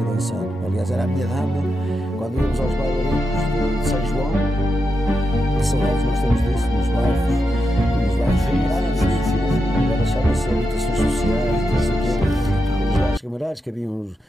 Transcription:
0.00 0.37 A#2 soft
0.00 0.41 A#3 medium
0.00 2.38 C#4 medium
0.00 0.41 F4 medium
0.00 0.40 A#4 medium
0.16 0.31 C#4 soft
0.40 2.14 F#2 soft
0.40 0.55 F#3 medium
0.40 2.37 F#3 medium
0.40 2.37 F#4 medium
0.40 2.36 A4 medium
1.15 1.29 F#3 medium
1.39 1.54 A3 medium
1.64 1.78 F#4 soft
1.88 2.03 F#3 medium
2.13 2.27 A3 soft
2.37 4.36 D1 medium
2.37 2.45 D2 medium
2.37 2.52 D3 medium
2.37 6.27 D3 medium
2.37 4.30 A3 soft
2.37 2.60 D4 soft
2.37 6.27 D4 medium
2.37 4.30 F4 medium
2.37 4.30 A4 medium
2.37 4.30 A4 soft
2.37 4.30 F5 soft
2.37 taiko medium
2.62 2.70 D2 soft
2.62 2.70 F3 soft
2.62 2.77 A3 soft
3.11 3.19 D2 medium
3.11 3.26 D3 medium
3.11 3.34 D4 soft
3.35 3.43 D2 soft
3.35 3.43 F3 soft
3.35 3.50 F3 medium
3.60 3.68 D2 soft
3.60 3.68 A3 soft
3.60 3.75 D4 soft
3.84 3.92 D2 medium
3.84 4.00 D3 medium
3.84 4.08 D4 medium
4.33 6.32 G1 medium
4.33 4.41 G2 medium
4.33 4.49 G3 medium
4.33 8.27 A#3 medium
4.33 6.26 D4 medium
4.33 4.57 D4 medium
4.33 6.31 G4 medium
4.33 8.23 A#4 soft
4.33 8.28 A#4 medium
4.33 7.29 G5 soft
4.58 4.66 G2 soft
4.58 4.66 G3 soft
4.58 4.73 D4 soft
5.07 5.15 G2 medium
5.07 5.22 G3 medium
5.07 5.31 D4 medium
5.32 5.40 G2 soft
5.32 5.40 G3 soft
5.32 5.47 A#3 medium
5.56 5.65 G2 soft
5.56 5.65 A#3 soft
5.56 5.71 G4 medium
5.81 5.89 G2 medium
5.81 5.96 G3 medium
5.81 6.04 D4 medium
6.30 8.29 A#1 medium
6.30 6.38 A#2 medium
6.30 8.28 F3 medium
6.30 6.45 A#3 medium
6.30 6.53 C#4 medium
6.30 10.24 C#4 medium
6.30 10.21 C#4 medium
6.30 8.28 F4 medium
6.30 taiko medium
6.55 6.63 A#2 soft
6.55 6.63 F3 soft
6.55 6.70 F4 soft
7.04 7.12 A#2 medium
7.04 7.19 A#3 medium
7.04 7.28 C#4 medium
7.04 taiko medium
7.28 7.37 A#2 soft
7.28 7.37 F3 soft
7.28 7.43 C#4 medium
7.28 8.28 F5 medium
7.53 7.61 A#2 soft
7.53 7.61 A#3 soft
7.53 7.68 A#4 medium
7.78 7.86 A#2 medium
7.78 7.93 A#3 medium
7.78 8.01 C#4 medium
7.78 taiko medium
8.27 10.26 F#1 medium
8.27 8.36 F#2 medium
8.27 8.42 F#3 medium
8.27 12.17 A3 medium
8.27 12.21 A3 medium
8.27 8.50 C#4 medium
8.27 10.24 F#4 medium
8.27 12.17 A4 medium
8.27 12.21 A4 medium
8.27 10.20 F#5 soft
8.27 taiko medium
8.52 8.60 F#2 soft
8.52 8.60 F#3 soft
8.52 8.67 C#4 soft
9.00 9.09 F#2 medium
9.00 9.16 F#3 medium
9.00 9.24 C#4 medium
9.00 taiko medium
9.25 9.34 F#2 soft
9.25 9.34 F#3 soft
9.25 9.40 A3 medium
9.50 9.58 F#2 soft
9.50 9.58 A3 medium
9.50 9.65 F#4 medium
9.50 taiko mid medium
9.74 9.82 F#2 medium
9.74 9.90 F#3 medium
9.74 9.98 C#4 medium
9.74 taiko low-mid medium
9.99 taiko low medium
10.24 12.23 D1 medium
10.24 10.32 D2 medium
10.24 10.39 D3 medium
10.24 10.47 D4 medium
10.24 13.17 D4 medium
10.24 12.22 F4 medium
10.24 12.17 F5 medium
10.24 taiko medium
10.49 10.57 D2 soft
10.49 10.57 F3 medium
10.49 10.64 A3 medium
10.98 11.06 D2 medium
10.98 11.13 D3 medium
10.98 11.21 D4 medium
10.98 taiko medium
11.23 11.31 D2 soft
11.23 11.38 F3 medium
11.23 11.31 F3 soft
11.47 11.55 D2 soft
11.47 11.56 A3 soft
11.47 11.63 D4 soft
11.72 11.80 D2 medium
11.72 11.87 D3 medium
11.72 11.95 D4 medium
11.72 taiko medium
12.21 13.17 G1 medium
12.21 12.29 G2 medium
12.21 12.36 G3 medium
12.21 13.17 G3 medium
12.21 13.17 A#3 medium
12.21 13.17 D4 medium
12.21 12.44 D4 medium
12.21 13.17 G4 medium
12.21 13.17 A#4 medium
12.21 13.17 G5 medium
12.21 taiko medium
12.46 12.54 G2 soft
12.46 12.54 G3 soft
12.46 12.61 D4 medium
12.94 13.02 G2 medium
12.94 13.10 G3 medium
12.94 13.17 D4 medium
12.94 taiko medium

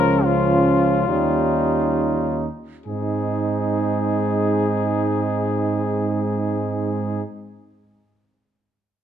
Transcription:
0.00 1.05 C#2 soft
0.00 0.22 F3 soft
0.00 0.22 C#4 soft
0.00 0.22 F4 soft
0.00 0.26 A#4 medium
0.22 1.10 F3 soft
0.22 1.07 C#4 soft
0.22 1.07 F4 soft
0.22 2.41 F4 medium
1.08 2.47 D#2 soft
1.08 2.50 G3 soft
1.08 2.47 C#4 soft
1.08 2.47 D#4 soft
2.86 7.23 G#2 soft
2.86 7.23 G#3 soft
2.86 7.23 C4 soft
2.86 7.23 D#4 soft
2.86 7.23 G#4 soft

